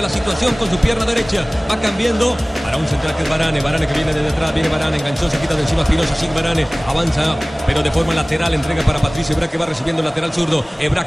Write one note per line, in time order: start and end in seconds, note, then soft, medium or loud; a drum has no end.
0.00 0.12 C2 medium
0.00 9.43 D4 medium
0.00 9.43 A4 medium
0.00 0.11 F5 medium
0.00 swell medium
0.13 0.47 D2 loud
0.13 5.66 D5 medium
0.13 kick loud
0.13 closed hi-hat loud
0.13 ride loud
0.22 snare soft
0.31 snare soft
0.31 closed hi-hat medium
0.31 ride medium
0.31 shaker medium
0.48 0.99 D#1 medium
0.48 snare loud
0.48 closed hi-hat loud
0.48 ride medium
0.57 snare soft
0.65 snare medium
0.65 closed hi-hat medium
0.65 ride medium
0.65 shaker medium
0.74 snare soft
0.82 closed hi-hat medium
0.82 ride loud
0.91 shaker soft
1.00 kick loud
1.00 closed hi-hat medium
1.00 ride medium
1.00 shaker medium
1.09 snare soft
1.17 1.51 D#1 medium
1.17 snare loud
1.17 closed hi-hat loud
1.17 ride medium
1.26 kick medium
1.26 ride soft
1.26 shaker soft
1.35 closed hi-hat medium
1.35 ride medium
1.35 shaker medium
1.52 2.03 D2 loud
1.52 kick loud
1.52 closed hi-hat medium
1.52 ride loud
1.69 snare soft
1.69 closed hi-hat medium
1.69 ride medium
1.69 shaker medium
1.87 snare loud
1.87 closed hi-hat medium
1.87 ride medium
2.04 2.37 D2 loud
2.04 closed hi-hat medium
2.04 ride medium
2.04 shaker medium
2.13 snare medium
2.22 closed hi-hat medium
2.22 ride loud
2.30 shaker soft
2.39 2.90 D2 loud
2.39 kick loud
2.39 closed hi-hat medium
2.39 open hi-hat medium
2.39 shaker medium
2.48 ride soft
2.55 snare loud
2.55 closed hi-hat medium
2.55 ride medium
2.65 kick medium
2.65 shaker soft
2.74 closed hi-hat medium
2.74 ride medium
2.74 shaker medium
2.90 3.24 D2 medium
2.90 kick loud
2.90 closed hi-hat medium
2.90 ride medium
2.99 snare soft
3.08 snare soft
3.08 closed hi-hat medium
3.08 ride medium
3.08 shaker medium
3.25 3.76 D#1 medium
3.25 snare loud
3.25 closed hi-hat loud
3.25 ride medium
3.35 snare soft
3.43 snare soft
3.43 closed hi-hat medium
3.43 ride medium
3.43 shaker medium
3.51 snare soft
3.60 closed hi-hat medium
3.60 ride medium
3.69 shaker soft
3.76 kick loud
3.76 closed hi-hat medium
3.76 ride medium
3.76 shaker medium
3.86 snare medium
3.94 4.28 D#1 loud
3.94 snare loud
3.94 closed hi-hat medium
3.94 ride medium
4.04 kick medium
4.04 ride soft
4.04 shaker soft
4.12 closed hi-hat medium
4.12 ride medium
4.12 shaker medium
4.30 4.80 D2 loud
4.30 kick loud
4.30 closed hi-hat medium
4.30 ride medium
4.47 snare soft
4.47 closed hi-hat medium
4.47 ride medium
4.47 shaker medium
4.63 snare loud
4.63 closed hi-hat medium
4.63 ride medium
4.82 4.98 D2 loud
4.82 closed hi-hat medium
4.82 ride medium
4.82 shaker medium
4.90 snare medium
4.99 closed hi-hat medium
4.99 ride loud
5.08 shaker soft
5.16 5.67 F1 loud
5.16 kick loud
5.16 closed hi-hat medium
5.16 open hi-hat medium
5.16 shaker medium
5.26 ride soft
5.33 snare loud
5.33 closed hi-hat medium
5.33 ride medium
5.42 kick medium
5.42 snare loud
5.42 ride medium
5.42 shaker soft
5.51 snare loud
5.51 closed hi-hat medium
5.51 ride medium
5.51 shaker medium
5.59 snare loud
5.59 ride medium
5.68 6.02 D2 loud
5.68 9.43 F5 loud
5.68 kick loud
5.68 closed hi-hat medium
5.68 ride medium
5.77 snare soft
5.86 snare soft
5.86 closed hi-hat medium
5.86 ride medium
5.86 shaker medium
6.03 6.54 D#1 medium
6.03 snare loud
6.03 closed hi-hat medium
6.03 ride medium
6.11 snare soft
6.20 snare soft
6.20 closed hi-hat medium
6.20 ride medium
6.20 shaker medium
6.29 snare soft
6.37 closed hi-hat medium
6.37 ride medium
6.46 shaker soft
6.55 kick loud
6.55 closed hi-hat medium
6.55 ride medium
6.55 shaker medium
6.64 snare soft
6.72 7.06 D#1 loud
6.72 snare loud
6.72 closed hi-hat medium
6.72 ride medium
6.81 kick medium
6.81 ride soft
6.81 shaker soft
6.90 closed hi-hat medium
6.90 ride medium
6.90 shaker medium
7.07 7.58 D2 medium
7.07 kick loud
7.07 closed hi-hat medium
7.07 ride loud
7.24 snare soft
7.24 closed hi-hat medium
7.24 ride medium
7.24 shaker medium
7.41 snare loud
7.41 closed hi-hat loud
7.41 ride loud
7.59 7.92 D2 loud
7.59 closed hi-hat medium
7.59 ride medium
7.59 shaker medium
7.69 snare medium
7.76 closed hi-hat medium
7.76 ride medium
7.85 shaker soft
7.94 8.44 D2 loud
7.94 kick loud
7.94 closed hi-hat medium
7.94 open hi-hat medium
7.94 shaker medium
8.02 ride soft
8.11 snare loud
8.11 closed hi-hat medium
8.11 ride loud
8.20 kick medium
8.20 shaker soft
8.28 closed hi-hat medium
8.28 ride medium
8.28 shaker medium
8.45 8.79 D2 loud
8.45 kick loud
8.45 closed hi-hat loud
8.45 ride loud
8.54 snare soft
8.63 snare soft
8.63 closed hi-hat medium
8.63 ride medium
8.63 shaker medium
8.80 9.31 D#1 medium
8.80 snare loud
8.80 closed hi-hat loud
8.80 ride medium
8.89 snare medium
8.98 snare soft
8.98 closed hi-hat medium
8.98 ride medium
8.98 shaker medium
9.06 snare soft
9.15 closed hi-hat medium
9.15 ride loud
9.24 shaker soft
9.32 kick loud
9.32 closed hi-hat medium
9.32 ride medium
9.32 shaker medium